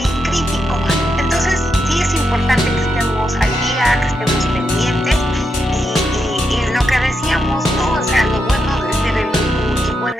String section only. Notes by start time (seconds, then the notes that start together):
Already playing: G4
0.06 D4 E5
1.75 E4 A#4 F#5
3.43 D4 B4 F#5
6.80 D#4 A5